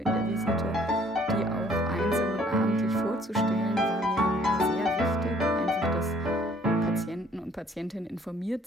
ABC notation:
X:1
M:4/4
L:1/8
Q:"Swing" 1/4=146
K:A
V:1 name="Grand piano"
[cf]2 [ce] [eg] [ea] [df] [ce]2 | [Bd] [GB] [Bd] [Ac]4 z | [ea]2 [e=g] [gb] [ac'] [^gb] [fa] [df] | [Be]2 [Bd] [df] [Be]2 [Bd]2 |
[A,,E,CEAc] z6 z |]
V:2 name="Grand piano"
[A,,,A,,]2 [E,,,E,,]2 [A,CE]2 [A,,,A,,]2 | [E,,G,]2 [G,B,=F]2 [A,,C]2 [A,CE]2 | [A,,C]2 [A,C=G]2 [D,,F,]2 [A,DF]2 | [E,,A,]2 [A,DE]2 [E,,G,]2 [G,DE]2 |
z8 |]